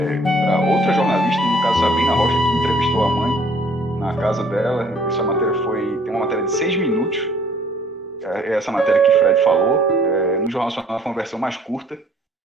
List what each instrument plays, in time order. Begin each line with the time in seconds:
Already playing: harp D3 A3 A4
0.24 harp F#3, tin whistle F#5
0.62 harp A4, tin whistle G5
0.99 harp D5, tin whistle A5
1.38 tin whistle B5
1.75 harp E2
2.14 harp B2
2.54 harp E3
2.94 harp G3
3.37 harp B3
4.17 harp D5
4.57 harp B4
4.96 harp G4
5.34 harp F#4
6.14 harp G4
6.53 harp A4
6.91 harp A4
8.77 harp C#5
9.15 harp A4
9.51 harp G4
9.89 harp E4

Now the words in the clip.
para outra jornalista, no caso Sabrina Rocha, que entrevistou a mãe na casa dela, essa matéria foi, tem uma matéria de seis minutos, é essa matéria que Fred falou, é, no Jornal Nacional foi uma versão mais curta,